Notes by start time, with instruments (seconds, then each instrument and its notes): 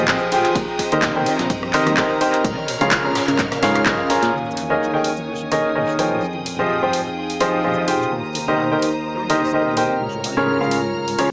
Already playing: ambient pad F4 G#4 D#5 G5, violin section G#4 G5 D#6
0.08 fingered electric bass C3, grand piano F3 F4 G4 G#4 C5 D#5, kick, snare, clap, ride
0.21 ride
0.31 grand piano F4 G4 G#4 C5 G5, open hi-hat, ride
0.44 snare, closed hi-hat
0.55 fingered electric bass D#2, ambient pad C4, violin section C5 A#5, kick, closed hi-hat, ride
0.79 kick, open hi-hat, ride
0.92 fingered electric bass D#2, grand piano D#3 D#4 G4 A#4 C5 D#5, closed hi-hat
1.02 kick, snare, clap, closed hi-hat, ride
1.16 grand piano D#3 D#4 G4 A#4 C5 G5
1.22 ambient pad A#4
1.26 open hi-hat, ride
1.39 fingered electric bass A#1, snare, closed hi-hat
1.50 kick, closed hi-hat, ride
1.63 fingered electric bass A#1, cross-stick
1.73 grand piano D#3 D#4 G4 A#4 C5 D#5, clap, open hi-hat, ride
1.86 fingered electric bass D#2, cross-stick, closed hi-hat
1.97 fingered electric bass C3, grand piano D#3 D#4 G4 A#4 C5 D#5, kick, snare, clap, ride
2.21 grand piano D#4 G4 A#4 C5 G5, open hi-hat
2.34 closed hi-hat
2.44 fingered electric bass C#2, ambient pad C#4, violin section C#5 F6, kick, closed hi-hat, ride
2.68 open hi-hat, ride
2.81 fingered electric bass C#2, grand piano C#3 F4 G#4 A#4 C#5 F5, closed hi-hat
2.91 kick, snare, clap, closed hi-hat, ride
3.05 grand piano C#3 F4 G#4 A#4 C#5 A#5
3.15 cross-stick, snare, open hi-hat, ride
3.28 fingered electric bass C#3, ambient pad F5 G#5, closed hi-hat
3.39 kick, snare, clap, closed hi-hat, ride
3.52 fingered electric bass C#3, cross-stick, snare, open hi-hat
3.62 fingered electric bass G#2, grand piano C#3 F4 G#4 A#4 C#5 F5, kick, snare, open hi-hat, ride
3.75 cross-stick, closed hi-hat
3.86 grand piano C#3 F4 G#4 A#4 C#5 D#5, kick, snare, clap, ride
4.09 grand piano F4 G#4 A#4 C#5 A#5, snare, open hi-hat, ride
4.23 fingered electric bass A#2, snare, closed hi-hat
4.33 fingered electric bass D#2, violin section C#5 G#5 D#6, sub drop
4.57 open hi-hat
4.70 grand piano D#3 D#4 G#4 A#4 C#5 D#5
4.94 grand piano D#3 D#4 G#4 A#4 C#5 G5
5.04 open hi-hat
5.20 ambient pad D#5
5.52 grand piano D#3 D#4 G#4 A#4 C#5 D#5, open hi-hat
5.75 grand piano D#3 D#4 G#4 A#4 C#5 D#5
5.99 grand piano F3 D#4 G#4 A#4 C#5 G5, open hi-hat
6.22 fingered electric bass F2, ambient pad D#4, violin section G#4 G5
6.44 ambient pad G5, open hi-hat
6.59 grand piano F3 F4 G4 G#4 C5 D#5
6.63 ambient pad F5
6.73 ambient pad G#4
6.83 grand piano F3 F4 G4 G#4 C5 G5
6.93 open hi-hat
7.30 open hi-hat
7.40 grand piano F3 F4 G4 G#4 C5 D#5, open hi-hat
7.64 grand piano F3 F4 G4 G#4 C5 D#5
7.88 grand piano F4 G4 G#4 C5 G5, open hi-hat
8.11 fingered electric bass D#2, violin section C5 A#5
8.35 open hi-hat
8.48 grand piano D#3 D#4 G4 A#4 C5 D#5
8.63 ambient pad C5
8.72 grand piano D#3 D#4 G4 A#4 C5 G5
8.79 ambient pad A#4, open hi-hat
9.30 grand piano D#3 D#4 G4 A#4 C5 D#5, open hi-hat
9.53 grand piano D#3 D#4 G4 A#4 C5 D#5
9.77 grand piano D#4 G4 A#4 C5 G5, open hi-hat
10.00 fingered electric bass C#2, ambient pad F4, violin section C#5 A#5 F6
10.24 open hi-hat
10.37 grand piano C#3 C#4 F4 G#4 A#4 C#5
10.45 ambient pad C#5
10.61 grand piano C#3 C#4 F4 G#4 A#4 F5
10.71 ambient pad G#5, open hi-hat
11.08 open hi-hat
11.18 grand piano C#3 C#4 F4 G#4 A#4 C#5, open hi-hat